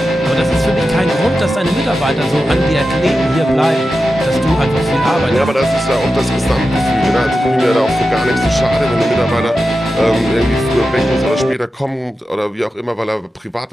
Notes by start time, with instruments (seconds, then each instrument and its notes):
Already playing: fretless electric bass A1, overdriven electric guitar E3 G3 C4, analog synth lead C5
0.00 overdriven electric guitar E4
0.24 overdriven electric guitar C3 E3 G3 C4 E4, snare, closed hi-hat
0.38 fretless electric bass A#1, overdriven electric guitar G3 C4 E4
0.51 fretless electric bass A1, overdriven electric guitar A2 E3 A3 C4 E4, analog synth lead C5, kick, closed hi-hat
0.80 fretless electric bass A1, overdriven electric guitar E3 A3 C4 E4, analog synth lead B4, closed hi-hat
1.08 overdriven electric guitar A2 E3 A3 C4 E4, analog synth lead C5, snare, closed hi-hat
1.23 fretless electric bass F#1, overdriven electric guitar A3 C4 E4
1.37 muted overdriven electric guitar stroke, closed hi-hat
1.64 fretless electric bass A1, overdriven electric guitar E3 A3 C4 E4, closed hi-hat
1.78 overdriven electric guitar A3 C4 E4
1.92 overdriven electric guitar E3 A3 C4 E4, closed hi-hat
2.08 fretless electric bass A1
2.21 overdriven electric guitar A2 E3 A3 C4 E4, closed hi-hat
2.35 overdriven electric guitar A3 C4 E4
2.49 fretless electric bass C2, overdriven electric guitar C3 E3 G3 C4 E4, analog synth lead C5, kick, closed hi-hat
2.78 overdriven electric guitar E3 G3 C4 E4, closed hi-hat
3.05 fretless electric bass C2, overdriven electric guitar C3 E3 G3 C4 E4, analog synth lead E5, snare, closed hi-hat
3.21 overdriven electric guitar G3 C4 E4
3.34 muted overdriven electric guitar stroke, closed hi-hat
3.49 fretless electric bass C3
3.62 overdriven electric guitar E3 G3 C4 E4, analog synth lead E5, closed hi-hat
3.78 overdriven electric guitar G3 C4 E4
3.91 fretless electric bass A1, overdriven electric guitar E3 G3 C4 E4, snare, closed hi-hat
4.20 overdriven electric guitar C3 E3 G3 C4 E4, analog synth lead C5, closed hi-hat
4.33 fretless electric bass B1, overdriven electric guitar G3 C4 E4
4.47 fretless electric bass A1, overdriven electric guitar A2 E3 A3 C4 E4, analog synth lead A4, kick, closed hi-hat
4.75 fretless electric bass A1, overdriven electric guitar E3 A3 C4 E4, closed hi-hat
4.93 analog synth lead B4
5.04 overdriven electric guitar A2 E3 A3 C4 E4, snare, closed hi-hat
5.18 fretless electric bass F#1, overdriven electric guitar A3 C4 E4
5.32 analog synth lead C5, muted overdriven electric guitar stroke, snare, closed hi-hat
5.59 fretless electric bass A1, overdriven electric guitar E3 A3 C4 E4, analog synth lead E5, closed hi-hat
5.75 overdriven electric guitar A3 C4 E4
5.89 overdriven electric guitar E3 A3 C4 E4, closed hi-hat
6.05 fretless electric bass B1
6.17 overdriven electric guitar A2 E3 A3 C4 E4, closed hi-hat
6.31 overdriven electric guitar A3 C4 E4
6.46 fretless electric bass C2, overdriven electric guitar C3 E3 G3 C4 E4, kick, closed hi-hat
6.75 overdriven electric guitar E3 G3 C4 E4, analog synth lead F#5, closed hi-hat
7.03 fretless electric bass C2, overdriven electric guitar C3 E3 G3 C4 E4, snare, closed hi-hat
7.18 overdriven electric guitar G3 C4 E4
7.31 muted overdriven electric guitar stroke, closed hi-hat
7.45 fretless electric bass C3
7.59 overdriven electric guitar E3 G3 C4 E4, analog synth lead E5, closed hi-hat
7.74 overdriven electric guitar G3 C4 E4
7.87 fretless electric bass A1, overdriven electric guitar E3 G3 C4 E4, analog synth lead F#5, snare, closed hi-hat
8.15 overdriven electric guitar C3 E3 G3 C4 E4, analog synth lead F#5, closed hi-hat
8.30 fretless electric bass B1, overdriven electric guitar G3 C4 E4
8.44 fretless electric bass A1, overdriven electric guitar A2 E3 A3 C4 E4, analog synth lead E5, kick, closed hi-hat
8.72 fretless electric bass A1, overdriven electric guitar E3 A3 C4 E4, closed hi-hat
8.87 analog synth lead E5
9.00 overdriven electric guitar A2 E3 A3 C4 E4, snare, closed hi-hat
9.14 fretless electric bass F#1, overdriven electric guitar A3 C4 E4
9.28 analog synth lead D5, muted overdriven electric guitar stroke, closed hi-hat
9.55 fretless electric bass A1, overdriven electric guitar E3 A3 C4 E4, analog synth lead E5, closed hi-hat
9.70 overdriven electric guitar A3 C4 E4
9.85 overdriven electric guitar E3 A3 C4 E4, closed hi-hat
10.00 fretless electric bass B1
10.13 overdriven electric guitar A2 E3 A3 C4 E4, closed hi-hat
10.27 overdriven electric guitar A3 C4 E4
10.40 fretless electric bass C2, overdriven electric guitar C3 E3 G3 C4 E4, analog synth lead G4, kick, closed hi-hat
10.70 overdriven electric guitar E3 G3 C4 E4, snare, closed hi-hat
10.83 analog synth lead C5
10.97 fretless electric bass C2, overdriven electric guitar C3 E3 G3 C4 E4, snare, closed hi-hat
11.10 overdriven electric guitar G3 C4 E4
11.25 analog synth lead D5, muted overdriven electric guitar stroke, snare, closed hi-hat
11.40 fretless electric bass C3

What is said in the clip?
Aber das ist für mich kein Grund, dass deine Mitarbeiter so an dir kleben, hier bleiben. Dass du einfach viel arbeitest. Ja, aber das ist ja auch das Gesamtgefüge. Ne? Also ich bin mir da auch für gar nichts zu schade, wenn ein Mitarbeiter ähm, irgendwie früher weg muss oder später kommt oder wie auch immer, weil er privat